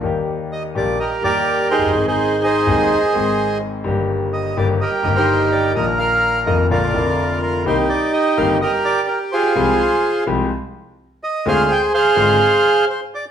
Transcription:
<<
  \new Staff \with { instrumentName = "Bandoneon" } { \time 4/4 \key ees \major \tempo 4 = 126 << { r4 ees''8 d''8 ees''8 d''4 c''8~ | c''16 c''8. ees''2~ ees''8 r8 | r4 ees''8 d''8 ees''8 ees''16 c''8. d''8 | ees''8 f''4 ees''8 d''4. bes'8 |
\key c \minor c''8 d''8 ees''8 f''8 ees''8 d''8 bes'8 c''8~ | c''4. r2 ees''8 | f''8 g''8 f''2 c''8 d''8 | } \\ { r2 <g' bes'>8 <g' bes'>4 <ees' aes'>8~ | <ees' aes'>16 <ees' aes'>8. <aes' c''>2~ <aes' c''>8 r8 | r2 <g' bes'>8. <ees' g'>4~ <ees' g'>16 | bes'8 bes'4. <f' bes'>2 |
<ees' g'>2 <g' bes'>4. <f' aes'>8~ | <f' aes'>4. r2 r8 | <aes' c''>4 <aes' c''>2 r4 | } >> }
  \new Staff \with { instrumentName = "Grand piano" } { \clef bass \time 4/4 \key ees \major << { <ees, ees g bes g'>4. <bes,, bes, ees g bes g'>8 r8 <ees, ees g bes g'>4. | <aes,, aes, ees aes c' aes'>4. <ees,, ees, ees aes c' aes'>8 r8 <aes,, aes, ees aes c' aes'>4. | <g,, g, ees g bes g'>4. <g,, g, ees g bes g'>8 r8 <g,, g, ees g bes g'>4. | <bes,, bes, ees f bes f'>4. <f,, f, ees f bes f'>8 <bes,, bes, d f bes f'>8 <f,, f, d f bes f'>4. |
\key c \minor <c, c ees bes c' g'>8 r4 <g,, g, ees bes c' g'>8 r2 | <c, c f aes c' g'>8 r4 <c, c f aes c' g'>8 r2 | <d, d aes c' f'>8 r4 <aes,, aes, d aes c' f'>8 r2 | } \\ { r2. r8 r32 f,,32 ges,,32 g,,32 | r1 | r1 | r1 |
r1 | r1 | r1 | } >> }
>>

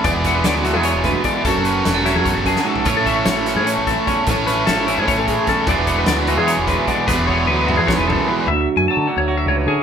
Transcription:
<<
  \new Staff \with { instrumentName = "Clean electric guitar" } { \time 7/8 \key d \lydian \tempo 4 = 149 d''16 b'16 fis''16 b'16 d''16 b'16 fis'16 gis'16 cis''8 b'8 d''8 | a'8 b'8 a'8 e'16 gis'16 cis''16 a'16 gis'8 a'8 | cis''16 a'16 e''16 a'16 cis''16 a'16 fis'16 gis'16 cis''8 a'8 cis''8 | a'8 b'8 a'8 e'16 gis'16 cis''16 a'16 gis'8 a'8 |
d''16 b'16 fis''16 b'16 d''16 b'16 fis'16 gis'16 cis''8 b'8 d''8 | b'8 cis''8 b'8 fis'16 gis'16 cis''16 b'16 a'8 b'8 | e''8 r16 gis''16 a''8 fis''16 cis''8 e''16 cis''16 b'16 gis'8 | }
  \new Staff \with { instrumentName = "Overdriven electric guitar" } { \time 7/8 \key d \lydian <e gis b e' gis' d''>2.~ <e gis b e' gis' d''>8 | <fis cis' fis' a' cis''>2.~ <fis cis' fis' a' cis''>8 | <a cis' e' a' cis''>2.~ <a cis' e' a' cis''>8 | <a cis' e' a' cis''>2.~ <a cis' e' a' cis''>8 |
<e gis b e' gis' d''>2.~ <e gis b e' gis' d''>8 | <e gis b e' gis' d''>2.~ <e gis b e' gis' d''>8 | r2. r8 | }
  \new Staff \with { instrumentName = "Clean electric guitar" } { \clef bass \time 7/8 \key d \lydian << { r8 a16 b16 fis8 a16 b4.~ b16 | r8 cis'8 fis16 a16 cis'2 | r8 cis'4 cis'4. cis'8 | r8 cis'4 cis'4. cis'8 |
<e fis b d'>8 b8 fis8 a16 b8. fis8 b8 | r8 b8 fis8 b2 | r4 fis4 fis'4 cis'8 | } \\ { e,4. e4 d,8 e,8 | fis,4. fis8 e,8 fis,8 gis,8 | a,4. e4. e,8 | a,4. e4. e,8 |
e,4. e4. b,8 | e,4. e8 gis,8 fis,8 e,8 | d,4. d4 a,4 | } >> }
  \new Staff \with { instrumentName = "Fingered electric bass" } { \clef bass \time 7/8 \key d \lydian e,,16 e,,8. d,8. e,8 e,,8 r8. | fis,,16 fis,,8. e,,8. fis,8 fis,,8 r8. | a,,16 a,,8. gis,,8. a,8 a,,8 r8. | a,,16 a,,8. gis,,8. a,8 a,,8 r8. |
e,,16 e,,8. d,8. e,8 e,,8 r8. | e,,16 e,,8. d,8. e,8 e,,8 r8. | d,8 r16 fis,16 r16 d16 r16 d,8. cis,8 d16 r16 | }
  \new DrumStaff \with { instrumentName = "Drums" } \drummode { \time 7/8 <hh bd>8 <hh bd sn>8 <hh sn>8 <hh sn>8 hh8 <hh bd sn>8 <hh bd>8 | <hh bd>8 hh8 <hh sn>8 <hh sn>8 <hh bd>8 <hh bd>16 sn8 tomfh16 | <hh bd>8 <hh bd>8 <hh sn>8 <hh sn>8 hh8 <hh bd sn>8 <hh bd>8 | <hh bd>8 <hh sn>8 <hh sn>8 hh8 <hh bd>8 <hh bd>8 <hh bd sn>8 |
<hh bd>8 <hh bd>8 <hh sn>8 hh8 hh8 <hh bd>8 <hh bd>8 | <hh bd>8 bd8 r8 toml8 <bd sn>8 tomfh4 | r4 r4 r4. | }
>>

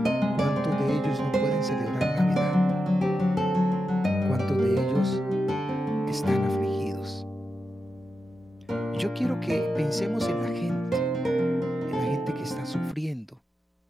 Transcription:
\new Staff \with { instrumentName = "Nylon-string guitar" } { \time 3/4 \key g \minor \tempo 4 = 86 << { ees''8 d''4. c''4 | ees''8 d''4 g'8 a'4 | ees''8 d''8 c''4 a'4 | g'2 r4 |
\key bes \major <d' bes'>4 <bes' ees''>4 <f' d''>4 | <ees' c''>8 <d' bes'>4 <c' a'>4 r8 | } \\ { c16 aes16 aes'16 c'16 aes16 c'16 aes'16 c'16 aes16 c'16 aes'16 c'16 | d16 fis16 c'16 fis16 c'16 fis16 c'16 fis16 c'16 fis16 c'16 fis16 | g,16 g16 g'16 bes16 c16 g16 g'16 ees'16 d16 c'16 a16 ees'16 | <g, bes d'>2. |
\tuplet 3/2 { bes,8 bes8 f8 bes8 d'8 bes8 c'8 bes8 f8 } | \tuplet 3/2 { c8 c'8 f8 c'8 ees'8 c'8 d'8 c'8 f8 } | } >> }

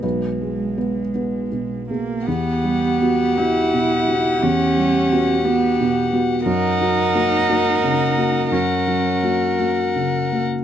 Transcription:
<<
  \new Staff \with { instrumentName = "Violin" } { \time 6/8 \key e \lydian \tempo 4. = 56 r2. | fis''2.~ | fis''2. | fis''2. |
fis''2~ fis''8 r8 | }
  \new Staff \with { instrumentName = "Viola" } { \time 6/8 \key e \lydian r2. | g'2.~ | g'2. | ais'2. |
ais'2~ ais'8 r8 | }
  \new Staff \with { instrumentName = "Cello" } { \time 6/8 \key e \lydian gis2~ gis8 ais8 | b4. e'4. | cis'4. b4 r8 | dis'2. |
cis'4. r4. | }
  \new Staff \with { instrumentName = "Felt piano" } { \time 6/8 \key e \lydian b'4. r4. | r2. | r2. | r2. |
r2. | }
  \new Staff \with { instrumentName = "Felt piano" } { \time 6/8 \key e \lydian b,,8 gis8 <b b'>8 <b b'>8 b,8 <b, gis'>8 | e,8 g8 <b fis'>8 <b fis'>8 b,8 <b fis'>8 | e,8 g8 <b fis'>8 <b fis'>8 b,8 <b fis'>8 | fis,8 fis8 <ais fis'>8 <ais fis'>8 cis8 <ais fis'>8 |
fis,8 fis8 <ais fis'>8 <ais fis'>8 cis8 <ais fis'>8 | }
>>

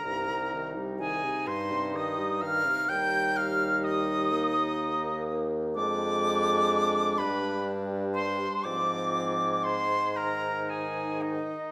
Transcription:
<<
  \new Staff \with { instrumentName = "Flute" } { \time 6/8 \key c \minor \tempo 4. = 42 bes''4 aes''8 c'''8 ees'''8 f'''8 | g'''8 f'''8 ees'''4. r8 | d'''4. b''8 r8 c'''8 | d'''4 c'''8 bes''8 aes''8 ees''8 | }
  \new Staff \with { instrumentName = "Oboe" } { \time 6/8 \key c \minor bes'4 aes'8 c''8 ees''8 f''8 | g''8 f''8 ees''4. r8 | d''4. b'8 r8 c''8 | d''4 c''8 bes'8 aes'8 ees'8 | }
  \new Staff \with { instrumentName = "Clarinet" } { \time 6/8 \key c \minor ees'2. | ees'2. | d'2. | c'4 r8 ees'4. | }
  \new Staff \with { instrumentName = "French horn" } { \clef bass \time 6/8 \key c \minor g,16 c16 ees16 g16 ees16 c16 g,16 c16 ees16 g16 ees16 c16 | g4. bes4. | aes4. g4. | f4~ f16 r16 ees4. | }
  \new Staff \with { instrumentName = "Bassoon" } { \clef bass \time 6/8 \key c \minor c,4. g,4. | ees,2. | f,4. g,4. | aes,2~ aes,8 r8 | }
>>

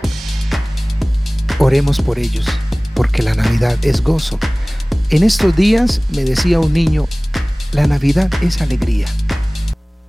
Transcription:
<<
  \new Staff \with { instrumentName = "Analog synth bass" } { \clef bass \time 4/4 \key dis \phrygian \tempo 4 = 123 gis,,1~ | gis,,1 | dis,,1~ | dis,,1 |
gis,,1 | }
  \new DrumStaff \with { instrumentName = "Drums" } \drummode { \time 4/4 <cymc hh bd cymr>16 hh16 hho16 hh16 <hc hh bd cymr>16 hh16 hho16 hh16 <hh bd cymr>16 hh16 hho16 hh16 <hc hh bd cymr>16 hh16 hho16 hh16 | <hh bd cymr>16 hh16 hho16 hh16 <hc hh bd cymr>16 hh16 <hho bd>16 hh16 <hh bd cymr>16 hh16 hho16 hh16 <hc hh bd cymr>16 hh16 hho16 hh16 | <hh bd cymr>16 hh16 hho16 hh16 <hc hh bd cymr>16 hh16 hho16 hh16 <hh bd cymr>16 hh16 hho16 hh16 <hc hh bd cymr>16 hh16 hho16 hh16 | <hh bd cymr>16 hh16 hho16 hh16 <hc hh bd cymr>16 hh16 <hho bd>16 hh16 <hh bd cymr>16 hh16 hho16 hh16 <hc hh bd cymr>16 hh16 hho16 hh16 |
<hh bd cymr>16 hh16 hho16 hh16 <hc hh bd cymr>16 hh16 hho16 hh16 <hh bd cymr>16 hh16 hho16 hh16 <hc hh bd cymr>16 hh16 hho16 hh16 | }
>>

